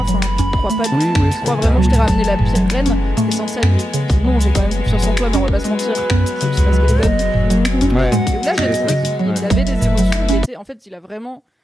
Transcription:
0.00 0.66 F#1 loud
0.00 4.52 E3 medium
0.00 9.46 G#3 medium
0.00 4.52 A3 medium
0.00 9.47 B3 medium
0.00 0.18 B5 loud
0.07 0.22 F#3 medium
0.07 open hi-hat soft
0.07 shaker medium
0.22 0.86 B5 loud
0.22 finger snap medium
0.22 open hi-hat medium
0.22 shaker soft
0.38 0.47 C#4 medium
0.38 open hi-hat soft
0.38 udu medium
0.38 shaker soft
0.53 kick loud
0.70 0.84 A3 medium
0.70 open hi-hat soft
0.70 shaker medium
0.84 1.46 A5 loud
0.84 open hi-hat medium
0.84 shaker medium
1.01 open hi-hat soft
1.01 shaker soft
1.15 1.29 F#2 medium
1.15 1.31 B3 medium
1.15 finger snap medium
1.15 kick loud
1.31 open hi-hat soft
1.31 shaker medium
1.46 1.76 C#3 loud
1.46 1.52 A5 medium
1.46 open hi-hat medium
1.46 shaker soft
1.51 1.75 G#5 medium
1.62 2.05 C#2 medium
1.62 open hi-hat soft
1.62 udu medium
1.62 shaker soft
1.77 2.07 F#3 medium
1.77 2.97 A5 medium
1.93 mid tom medium
1.93 open hi-hat soft
1.93 shaker medium
2.08 2.34 F#1 loud
2.08 2.53 F#3 loud
2.08 kick loud
2.08 open hi-hat medium
2.08 shaker medium
2.24 open hi-hat soft
2.24 shaker soft
2.39 3.13 F#1 loud
2.39 mid tom medium
2.39 udu medium
2.55 2.69 F#3 medium
2.55 open hi-hat soft
2.55 shaker medium
2.70 finger snap medium
2.70 open hi-hat medium
2.70 shaker medium
2.86 2.94 C#4 medium
2.86 open hi-hat soft
2.86 udu medium
2.86 shaker soft
3.17 3.31 A3 loud
3.17 mid tom medium
3.17 open hi-hat soft
3.17 shaker medium
3.31 open hi-hat medium
3.31 shaker medium
3.48 open hi-hat soft
3.48 shaker soft
3.62 3.76 F#2 medium
3.62 3.78 B3 medium
3.62 finger snap medium
3.62 udu medium
3.79 open hi-hat soft
3.79 shaker medium
3.93 4.23 C#3 medium
3.93 open hi-hat medium
3.93 shaker medium
4.10 4.52 C#2 medium
4.10 kick loud
4.10 open hi-hat soft
4.10 shaker soft
4.24 4.54 F#3 medium
4.41 open hi-hat soft
4.41 shaker medium
4.55 4.82 F#1 loud
4.55 9.46 F#3 medium
4.55 5.01 F#3 loud
4.55 kick loud
4.55 open hi-hat medium
4.55 shaker medium
4.71 open hi-hat soft
4.71 shaker soft
4.86 5.61 F#1 loud
4.86 mid tom medium
4.86 udu medium
5.02 5.17 F#3 medium
5.02 open hi-hat soft
5.02 shaker medium
5.17 finger snap medium
5.17 open hi-hat medium
5.17 shaker medium
5.33 5.42 C#4 medium
5.33 open hi-hat soft
5.33 udu medium
5.33 shaker soft
5.48 7.04 B4 medium
5.48 kick loud
5.64 5.78 G#3 loud
5.64 open hi-hat soft
5.64 shaker medium
5.79 open hi-hat medium
5.79 shaker medium
5.95 open hi-hat soft
5.95 shaker soft
6.10 6.24 F#2 loud
6.10 6.25 B3 medium
6.10 finger snap medium
6.10 kick medium
6.26 open hi-hat soft
6.26 shaker medium
6.41 6.71 C#3 loud
6.41 open hi-hat medium
6.41 shaker soft
6.57 6.99 C#2 medium
6.57 open hi-hat soft
6.57 udu medium
6.57 shaker soft
6.72 7.01 F#3 medium
6.88 mid tom medium
6.88 open hi-hat soft
6.88 shaker medium
7.03 7.29 F#1 loud
7.03 7.49 F#3 loud
7.03 7.65 D#5 loud
7.03 kick loud
7.03 open hi-hat medium
7.03 shaker medium
7.19 open hi-hat soft
7.19 shaker soft
7.34 8.08 F#1 loud
7.34 mid tom medium
7.34 udu medium
7.50 7.64 F#3 medium
7.50 open hi-hat soft
7.50 shaker medium
7.65 finger snap medium
7.65 open hi-hat medium
7.65 shaker soft
7.81 7.89 C#4 medium
7.81 open hi-hat soft
7.81 udu medium
7.81 shaker soft
7.89 7.96 G#5 medium
7.96 8.01 G#5 loud
8.00 8.57 F#5 loud
8.12 8.26 G#3 loud
8.12 mid tom medium
8.12 open hi-hat soft
8.12 shaker medium
8.27 kick medium
8.27 open hi-hat medium
8.27 shaker medium
8.43 open hi-hat soft
8.43 shaker soft
8.57 8.73 B3 medium
8.57 9.15 D#5 loud
8.57 finger snap medium
8.57 udu medium
8.74 open hi-hat soft
8.74 shaker medium
8.88 9.18 C#3 loud
8.88 open hi-hat medium
8.88 shaker medium
9.05 open hi-hat soft
9.05 shaker soft
9.19 9.49 F#3 medium
9.36 open hi-hat soft
9.36 shaker medium
9.50 9.77 F#1 loud
9.50 9.96 F#3 loud
9.50 10.46 A3 medium
9.50 10.46 E4 medium
9.50 10.46 A4 medium
9.50 10.46 B4 medium
9.50 10.46 E5 loud
9.50 kick loud
9.50 open hi-hat medium
9.50 shaker soft
9.67 open hi-hat soft
9.81 10.46 F#1 loud
9.81 mid tom medium
9.81 shaker medium
9.97 10.12 F#3 medium
9.97 open hi-hat soft
9.97 shaker soft
10.12 finger snap medium
10.12 open hi-hat medium
10.12 shaker soft
10.29 10.37 C#4 medium
10.29 open hi-hat soft
10.43 kick loud

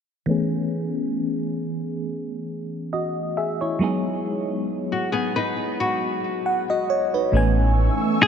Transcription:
0.26 3.75 E3 medium
0.26 3.76 A3 medium
0.26 3.77 B3 medium
0.26 3.77 C#4 medium
0.31 2.90 G#4 medium
2.93 3.35 F#4 soft
2.93 3.34 D#5 medium
3.37 3.60 G#4 medium
3.37 3.59 E5 medium
3.61 4.03 E4 medium
3.61 4.02 C#5 medium
3.79 7.28 F#3 medium
3.79 7.29 G#3 medium
3.79 7.30 B3 medium
3.79 6.42 D#4 medium
3.84 6.43 G#4 medium
4.92 5.11 F#4 medium
5.12 5.35 B3 medium
5.12 5.35 G#4 medium
5.36 5.78 D#4 medium
5.36 5.78 B4 medium
5.80 7.09 F#4 medium
6.46 6.68 F#5 medium
6.70 6.89 F#4 medium
6.70 6.89 D#5 medium
6.90 7.12 C#5 medium
7.14 7.56 D#4 soft
7.14 7.55 B4 medium
7.32 7.89 A1 loud
7.32 8.27 E3 medium
7.32 8.27 A3 medium
7.32 8.27 B3 medium
7.32 8.27 C#4 medium
7.32 8.27 G#5 medium
7.32 8.27 C#6 medium
7.32 8.27 E6 medium
7.37 8.27 G#5 medium
8.23 8.27 G#4 medium

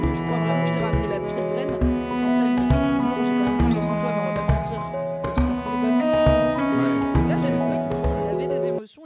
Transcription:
0.00 1.21 E3 medium
0.00 1.78 E3 medium
0.00 0.33 E4 medium
0.00 0.20 F#5 medium
0.00 0.20 B5 medium
0.00 cajon bass soft
0.00 cajon slap soft
0.21 cajon slap soft
0.32 0.60 E5 medium
0.50 0.77 C#5 medium
0.50 0.79 G#5 medium
0.50 cajon slap soft
0.63 0.90 B4 medium
0.80 1.07 G#4 medium
0.80 cajon slap soft
0.93 0.95 E4 medium
0.93 cajon bass soft
1.09 1.37 F#4 medium
1.09 cajon slap soft
1.22 1.78 G#3 medium
1.22 1.50 G#4 medium
1.38 1.66 F#4 medium
1.38 1.68 C#5 medium
1.51 1.79 G#4 medium
1.67 1.95 F#4 medium
1.67 cajon slap soft
1.81 3.56 B3 medium
1.81 2.73 B3 loud
1.81 cajon bass medium
1.81 cajon slap soft
2.11 2.57 B5 medium
2.27 2.57 E5 medium
2.27 cajon slap soft
2.57 3.00 G#5 medium
2.57 cajon slap soft
2.70 3.01 C#4 loud
2.70 3.17 B4 medium
2.70 3.00 E5 medium
2.70 cajon bass medium
3.00 3.62 B3 loud
3.00 3.46 B5 medium
3.16 3.46 G#4 medium
3.47 3.76 G#5 medium
3.47 cajon slap soft
3.59 5.34 E3 medium
3.59 5.08 G#3 medium
3.59 3.89 E4 medium
3.59 cajon bass medium
3.59 cajon slap soft
3.89 4.35 C6 medium
4.06 4.35 G#5 medium
4.36 4.76 C6 medium
4.36 cajon slap soft
4.48 4.95 E5 medium
4.48 4.78 G#5 medium
4.48 cajon bass medium
4.77 5.22 C6 medium
4.94 5.24 C#5 medium
5.24 5.54 C6 medium
5.24 cajon slap soft
5.37 7.11 B3 medium
5.37 cajon bass medium
5.37 cajon slap soft
5.41 6.02 B3 loud
5.66 6.13 B5 medium
5.84 6.13 E5 medium
5.84 cajon slap soft
6.00 6.60 D#4 loud
6.13 6.56 G#5 medium
6.13 cajon slap soft
6.26 6.72 B4 medium
6.26 6.56 E5 medium
6.26 cajon bass medium
6.56 7.17 C#4 medium
6.56 7.02 B5 medium
6.72 7.02 G#4 medium
7.01 7.31 G#5 medium
7.01 cajon slap soft
7.14 8.79 E3 medium
7.14 8.04 B3 medium
7.14 7.44 E4 medium
7.14 cajon bass medium
7.43 7.72 C#5 medium
7.60 7.73 E5 medium
7.60 7.90 G#5 medium
7.74 8.02 E5 medium
7.90 8.18 G#4 medium
7.90 cajon slap soft
8.03 8.31 B4 medium
8.03 8.33 G#5 medium
8.03 cajon bass medium
8.03 cajon slap soft
8.19 8.47 G#4 medium
8.19 cajon slap soft
8.33 8.61 F#4 medium
8.33 cajon slap soft
8.50 8.77 G#4 medium
8.50 8.79 C#5 medium
8.63 8.79 F#4 medium

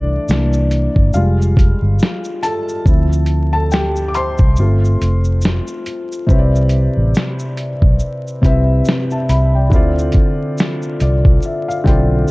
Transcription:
0.00 0.17 C2 loud
0.00 0.25 E3 medium
0.00 0.25 A3 medium
0.00 0.29 D4 medium
0.00 0.67 D5 loud
0.28 0.87 C2 loud
0.28 0.88 E3 medium
0.28 0.89 A#3 medium
0.28 0.89 D4 medium
0.28 snare loud
0.28 shaker medium
0.53 shaker medium
0.71 closed hi-hat medium
0.71 shaker soft
0.96 1.12 G1 medium
0.96 kick medium
1.13 1.73 F1 loud
1.13 1.74 G3 medium
1.13 1.74 G#3 medium
1.13 1.74 F4 medium
1.13 2.47 F5 medium
1.13 shaker medium
1.42 shaker medium
1.57 kick medium
1.57 closed hi-hat medium
1.57 shaker soft
1.82 1.98 G1 medium
1.99 snare loud
1.99 shaker medium
2.24 shaker soft
2.43 3.50 A4 medium
2.43 3.51 A5 loud
2.43 closed hi-hat medium
2.43 shaker medium
2.69 shaker medium
2.86 4.35 D2 loud
2.86 4.54 F3 medium
2.86 4.54 C4 medium
2.86 4.54 E4 medium
2.86 kick loud
2.86 shaker medium
3.12 shaker medium
3.26 closed hi-hat medium
3.26 shaker soft
3.53 3.71 A4 medium
3.53 3.72 A5 loud
3.71 4.07 G4 medium
3.71 4.06 G5 medium
3.71 snare loud
3.71 shaker medium
3.96 shaker medium
4.08 4.14 D6 medium
4.14 5.83 C5 medium
4.14 5.82 C6 loud
4.14 closed hi-hat medium
4.14 shaker soft
4.38 4.55 C2 medium
4.38 kick medium
4.38 shaker soft
4.56 4.95 G1 loud
4.56 5.17 A3 medium
4.56 5.18 C4 medium
4.56 5.18 F4 medium
4.56 shaker medium
4.85 shaker medium
5.01 5.59 F1 medium
5.01 closed hi-hat medium
5.01 shaker soft
5.24 shaker soft
5.41 snare loud
5.41 shaker medium
5.67 shaker soft
5.86 closed hi-hat medium
5.86 shaker medium
6.12 shaker medium
6.26 6.87 C2 loud
6.26 7.69 C3 medium
6.26 7.69 C4 medium
6.26 7.70 E4 medium
6.26 kick loud
6.26 shaker medium
6.31 7.71 B4 medium
6.31 6.38 C#5 medium
6.39 7.75 D5 medium
6.55 shaker soft
6.69 closed hi-hat medium
6.69 shaker soft
6.97 7.12 A1 medium
7.15 snare loud
7.15 shaker medium
7.39 shaker medium
7.57 closed hi-hat medium
7.57 shaker soft
7.82 7.98 B1 medium
7.82 kick medium
7.99 shaker medium
8.27 shaker soft
8.41 8.80 C2 medium
8.41 9.14 C3 medium
8.41 9.15 C4 medium
8.41 9.16 E4 medium
8.41 kick medium
8.41 closed hi-hat medium
8.41 shaker soft
8.46 9.16 B4 medium
8.46 8.88 E5 loud
8.85 snare loud
8.85 shaker medium
9.10 9.28 E5 medium
9.10 9.29 A5 medium
9.10 shaker soft
9.29 9.72 C2 medium
9.29 9.53 E5 medium
9.29 9.52 B5 medium
9.29 closed hi-hat medium
9.29 shaker medium
9.55 9.74 D5 medium
9.55 9.95 G5 medium
9.70 10.09 D2 loud
9.70 11.12 D3 medium
9.70 11.13 C4 medium
9.70 11.13 E4 medium
9.70 kick loud
9.70 shaker medium
9.74 11.14 F4 medium
9.74 11.01 D5 medium
9.98 shaker medium
10.12 kick medium
10.12 closed hi-hat medium
10.12 shaker soft
10.58 snare loud
10.58 shaker medium
10.82 shaker medium
11.00 11.38 C2 medium
11.00 11.41 D5 medium
11.00 closed hi-hat medium
11.00 shaker soft
11.25 kick medium
11.42 11.67 E5 medium
11.42 shaker medium
11.68 11.85 F5 medium
11.68 shaker soft
11.84 12.23 B1 loud
11.84 12.31 D3 medium
11.84 12.31 C4 medium
11.84 12.31 E4 medium
11.84 12.26 G5 medium
11.84 kick medium
11.84 closed hi-hat medium
11.84 shaker soft
11.88 12.31 F4 medium
11.88 12.31 D5 medium
12.28 shaker medium

